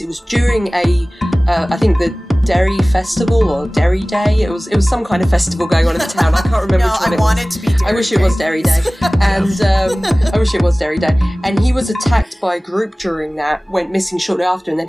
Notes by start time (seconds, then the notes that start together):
0.35 kick
0.48 high conga, high woodblock
0.84 kick, high conga, high woodblock
1.21 high conga, low conga, high woodblock
1.32 kick, low conga
1.57 low conga, high woodblock
1.69 high conga
1.82 kick
1.95 high woodblock
2.07 high conga
2.30 kick, high woodblock
2.43 high conga
2.55 kick
2.67 high woodblock
2.79 kick, high conga
3.04 high woodblock
3.16 high conga, low conga
3.28 kick
3.41 low conga, high woodblock
3.65 high conga
3.77 kick, high woodblock
4.02 high conga
4.14 high woodblock
4.26 kick
4.38 high conga
4.50 high woodblock
4.74 kick, high conga
4.87 high woodblock
5.12 high conga, low conga
5.23 kick, low conga, high woodblock
5.47 low conga
5.60 high conga, high woodblock
5.72 kick
5.96 high conga, high woodblock
6.21 kick
6.33 high conga, high woodblock
6.45 kick
6.69 kick, high conga, high woodblock
7.06 high conga, low conga, high woodblock
7.18 kick
7.30 low conga
7.44 high woodblock
7.55 high conga
7.67 kick
7.80 high woodblock
7.92 high conga
8.16 kick
8.28 high conga, high woodblock
8.65 kick, high conga, high woodblock
9.01 high conga, low conga, high woodblock
9.13 kick, low conga
9.37 low conga, high woodblock
9.51 high conga
9.62 kick
9.75 high woodblock
9.86 high conga
10.11 kick, high woodblock
10.24 high conga
10.35 kick
10.48 high woodblock
10.60 kick, high conga
10.85 high woodblock
10.97 high conga, low conga
11.08 kick
11.21 low conga, high woodblock
11.46 high conga
11.57 kick, high woodblock
11.81 high conga
11.95 high woodblock
12.06 kick
12.18 high conga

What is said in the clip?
It was during a, uh, I think the Derry Festival or Derry Day. It was it was some kind of festival going on in the town. I can't remember no, which one I it want was. to be I wish it was Derry Day. Day, and um, I wish it was Derry Day. And he was attacked by a group during that, went missing shortly after, and then